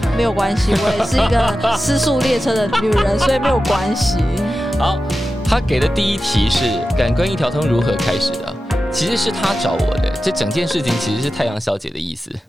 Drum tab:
HH |x-x-x-x-x-x-x-x-|x-x-x-x-x-x-x-x-|x-x-x-x-x-x-x-x-|x-x-x-x-x-x-x-x-|
SD |----o------ro---|----o-------o---|----o------ro---|----o------ro---|
BD |o--o--oo--------|o-----oo------o-|o--o--oo--------|o-----oo--------|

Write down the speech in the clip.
没有关系，我也是一个失速列车的女人，所以没有关系。好，他给的第一题是感官一条通如何开始的？其实是他找我的，这整件事情其实是太阳小姐的意思。